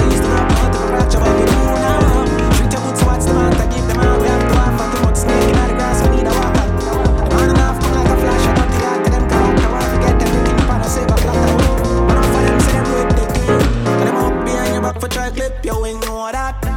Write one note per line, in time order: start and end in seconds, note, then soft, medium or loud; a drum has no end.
0.00 0.19 C2 medium
0.00 1.22 F3 medium
0.00 1.22 G#3 medium
0.00 1.22 C4 medium
0.00 1.23 D#4 medium
0.00 1.23 G4 loud
0.12 closed hi-hat soft
0.24 0.56 F1 medium
0.24 open hi-hat loud
0.37 finger snap medium
0.37 closed hi-hat soft
0.50 kick loud
0.50 snare loud
0.50 closed hi-hat medium
0.62 0.71 F2 loud
0.62 closed hi-hat soft
0.75 open hi-hat loud
0.88 closed hi-hat soft
1.00 kick loud
1.00 closed hi-hat medium
1.13 1.31 C2 loud
1.13 closed hi-hat soft
1.25 1.98 F3 medium
1.25 1.98 G#3 medium
1.25 1.98 C4 medium
1.25 1.98 D#4 medium
1.25 1.98 G4 loud
1.25 open hi-hat loud
1.38 1.47 F1 medium
1.38 closed hi-hat soft
1.50 kick loud
1.50 snare loud
1.50 closed hi-hat medium
1.63 closed hi-hat soft
1.76 muted fingered electric bass stroke soft
1.76 open hi-hat loud
1.88 1.97 F1 medium
1.88 closed hi-hat soft
2.00 2.10 G#1 medium
2.00 3.24 F3 medium
2.00 3.24 A#3 medium
2.00 3.24 C4 medium
2.00 3.24 D#4 medium
2.00 3.24 G#4 medium
2.00 kick loud
2.00 closed hi-hat medium
2.14 closed hi-hat soft
2.26 2.58 G#1 medium
2.26 open hi-hat loud
2.39 finger snap medium
2.39 closed hi-hat soft
2.51 kick loud
2.51 snare loud
2.51 closed hi-hat medium
2.64 2.73 G#2 loud
2.64 closed hi-hat soft
2.77 open hi-hat loud
2.89 closed hi-hat soft
3.02 3.59 D#2 medium
3.02 kick loud
3.02 closed hi-hat medium
3.14 closed hi-hat soft
3.26 3.99 F3 medium
3.26 3.99 A#3 medium
3.26 4.00 C4 medium
3.26 4.00 D#4 medium
3.26 4.00 F4 medium
3.26 open hi-hat loud
3.39 closed hi-hat soft
3.52 kick loud
3.52 snare loud
3.52 closed hi-hat medium
3.65 closed hi-hat soft
3.77 4.22 A#1 medium
3.77 open hi-hat loud
3.90 closed hi-hat soft
4.01 5.25 F3 medium
4.01 5.25 G#3 medium
4.01 5.25 A#3 medium
4.01 5.26 C#4 medium
4.01 5.26 G#4 loud
4.01 kick loud
4.01 closed hi-hat medium
4.15 closed hi-hat soft
4.28 4.60 A#1 medium
4.28 open hi-hat loud
4.41 finger snap medium
4.41 closed hi-hat soft
4.53 kick loud
4.53 snare loud
4.53 closed hi-hat medium
4.66 4.75 A#2 loud
4.66 closed hi-hat soft
4.78 open hi-hat loud
4.91 closed hi-hat soft
5.03 kick loud
5.03 closed hi-hat medium
5.16 5.34 F1 medium
5.16 closed hi-hat soft
5.28 6.01 F3 medium
5.28 6.01 G#3 medium
5.28 6.01 A#3 medium
5.28 6.02 C#4 medium
5.28 6.02 G#4 loud
5.28 open hi-hat loud
5.42 5.50 A#1 medium
5.42 closed hi-hat soft
5.54 kick loud
5.54 snare loud
5.54 closed hi-hat medium
5.67 closed hi-hat soft
5.79 muted fingered electric bass stroke soft
5.79 open hi-hat loud
5.92 6.01 A#1 medium
5.92 closed hi-hat soft
6.03 6.13 F1 medium
6.03 7.27 F3 medium
6.03 7.27 G#3 medium
6.03 7.27 C4 medium
6.03 7.28 D#4 medium
6.03 7.28 G4 medium
6.03 kick loud
6.03 closed hi-hat medium
6.17 closed hi-hat soft
6.30 6.61 F1 medium
6.30 open hi-hat loud
6.42 finger snap medium
6.42 closed hi-hat soft
6.55 kick loud
6.55 snare loud
6.55 closed hi-hat medium
6.68 6.76 F2 loud
6.68 closed hi-hat soft
6.80 open hi-hat loud
6.93 closed hi-hat soft
7.05 7.62 C2 medium
7.05 kick loud
7.05 closed hi-hat medium
7.18 closed hi-hat soft
7.29 8.02 F3 medium
7.29 8.03 G#3 medium
7.29 8.03 C4 medium
7.29 8.03 D#4 medium
7.29 8.03 F4 medium
7.29 open hi-hat loud
7.43 closed hi-hat soft
7.56 kick loud
7.56 snare loud
7.56 closed hi-hat medium
7.69 closed hi-hat soft
7.81 8.25 C2 medium
7.81 open hi-hat loud
7.94 closed hi-hat soft
8.05 9.29 F3 loud
8.05 9.29 G#3 medium
8.05 9.29 C4 medium
8.05 9.29 D#4 medium
8.05 9.30 G4 loud
8.05 kick loud
8.05 closed hi-hat medium
8.19 closed hi-hat soft
8.31 8.63 F1 medium
8.31 open hi-hat loud
8.44 finger snap medium
8.44 closed hi-hat soft
8.56 kick loud
8.56 snare loud
8.56 closed hi-hat medium
8.69 8.78 F2 loud
8.69 closed hi-hat soft
8.82 open hi-hat loud
8.95 closed hi-hat soft
9.07 kick loud
9.07 closed hi-hat medium
9.19 9.37 C2 loud
9.19 closed hi-hat soft
9.31 10.04 F3 medium
9.31 10.04 G#3 medium
9.31 10.05 C4 medium
9.31 10.05 D#4 medium
9.31 10.05 G4 loud
9.31 open hi-hat loud
9.45 9.54 F1 medium
9.45 closed hi-hat soft
9.57 kick loud
9.57 snare loud
9.57 closed hi-hat medium
9.70 closed hi-hat soft
9.83 muted fingered electric bass stroke soft
9.83 open hi-hat loud
9.95 10.04 F1 medium
9.95 closed hi-hat soft
10.07 10.17 G#1 medium
10.07 11.30 F3 medium
10.07 11.31 A#3 medium
10.07 11.31 C4 medium
10.07 11.31 D#4 medium
10.07 11.31 G#4 medium
10.07 kick loud
10.07 closed hi-hat medium
10.20 closed hi-hat soft
10.33 10.65 G#1 medium
10.33 open hi-hat loud
10.46 finger snap medium
10.46 closed hi-hat soft
10.58 kick loud
10.58 snare loud
10.58 closed hi-hat medium
10.71 10.80 G#2 loud
10.71 closed hi-hat soft
10.83 open hi-hat medium
10.96 closed hi-hat soft
11.09 11.66 D#2 medium
11.09 kick loud
11.09 closed hi-hat medium
11.21 closed hi-hat soft
11.33 12.06 F3 medium
11.33 12.06 A#3 medium
11.33 12.07 C4 medium
11.33 12.07 D#4 medium
11.33 12.07 F4 medium
11.33 open hi-hat loud
11.46 closed hi-hat soft
11.59 kick loud
11.59 snare loud
11.59 closed hi-hat medium
11.72 closed hi-hat soft
11.84 12.29 A#1 medium
11.84 open hi-hat loud
11.97 closed hi-hat soft
12.09 13.32 F3 loud
12.09 13.32 G#3 medium
12.09 13.33 A#3 medium
12.09 13.33 C#4 medium
12.09 13.33 G#4 loud
12.09 kick loud
12.09 closed hi-hat medium
12.22 snare soft
12.22 closed hi-hat soft
12.35 12.66 A#1 medium
12.35 open hi-hat loud
12.48 finger snap medium
12.48 closed hi-hat soft
12.60 kick loud
12.60 snare loud
12.60 closed hi-hat medium
12.72 12.81 A#2 loud
12.72 closed hi-hat soft
12.85 open hi-hat loud
12.98 closed hi-hat soft
13.10 kick loud
13.10 closed hi-hat medium
13.23 muted fingered electric bass stroke soft
13.23 closed hi-hat soft
13.36 13.44 G#1 loud
13.36 finger snap medium
13.36 open hi-hat loud
13.48 14.05 A#2 medium
13.48 13.59 F3 medium
13.48 13.59 G#3 medium
13.48 13.59 A#3 medium
13.48 13.59 C#4 medium
13.48 13.59 G#4 medium
13.48 closed hi-hat soft
13.61 kick loud
13.61 snare loud
13.61 closed hi-hat medium
13.74 closed hi-hat soft
13.85 14.08 F3 medium
13.85 14.08 G#3 medium
13.85 14.08 A#3 medium
13.85 14.08 C#4 medium
13.85 14.08 G#4 medium
13.85 open hi-hat loud
13.99 closed hi-hat soft
14.10 14.93 F3 medium
14.10 14.93 G#3 medium
14.10 14.93 C4 medium
14.10 14.93 D#4 medium
14.10 14.93 F4 medium
14.10 14.93 G4 medium
14.10 14.93 D#5 medium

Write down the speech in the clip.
Used to broke multiple fracture, but we cool now. Treat you good, so what's the matter? Give them all we have to offer too much snake in the grass, me need a walker. The man enough come like a flash, I dirty heart to them character. Want forget everything, pan a silver platter. Oh, enough of them say them with the thing. And them up behind your back for try clip your wing, know that.